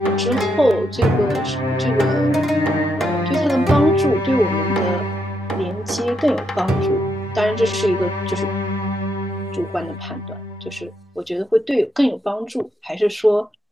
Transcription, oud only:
0.00 0.31 G4 loud
0.32 0.38 G4 medium
0.40 0.69 G#4 loud
1.04 1.29 B3 medium
1.30 1.35 D4 medium
1.35 2.00 C4 medium
2.00 2.34 D4 medium
2.34 2.41 D#4 loud
2.43 2.48 F4 medium
2.48 3.00 D#4 loud
3.01 3.32 F4 medium
3.34 3.49 D#4 medium
3.50 3.66 F4 loud
3.67 5.84 G4 loud
6.68 11.39 G4 medium

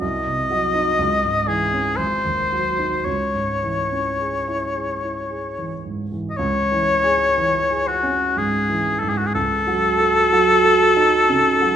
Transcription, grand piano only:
0.02 0.97 C2 medium
0.26 0.66 C3 soft
0.50 0.90 F#3 soft
0.74 0.99 D#4 soft
0.99 1.95 C#2 medium
1.24 1.63 G#2 soft
1.48 1.88 E3 soft
1.73 1.99 C#4 soft
1.99 3.03 G#1 soft
2.25 2.67 D#2 soft
2.52 2.96 F#3 soft
2.79 3.06 D#4 soft
3.06 6.34 C#2 soft
3.34 3.80 G#2 soft
3.63 4.08 E3 soft
3.92 4.36 C#4 soft
4.20 4.64 G#4 soft
4.48 4.91 E4 soft
4.75 5.18 G#4 soft
5.02 5.46 E4 soft
5.30 5.74 G#4 soft
5.58 6.02 E3 soft
5.85 6.28 G#2 soft
6.12 6.38 E3 soft
6.39 9.32 C#2 medium
6.72 7.24 E3 soft
7.04 7.57 G#4 medium
7.37 7.90 E3 soft
7.70 8.23 G#4 medium
8.03 8.56 C#4 soft
8.36 8.89 G#2 soft
8.70 9.22 E3 soft
9.02 9.35 G#2 soft
9.35 11.76 C#2 medium
9.67 10.20 F#3 soft
10.00 10.52 A4 soft
10.33 10.84 F#3 soft
10.65 11.16 A4 medium
10.97 11.49 D#4 soft
11.29 11.76 C#3 medium
11.61 11.76 F#3 soft

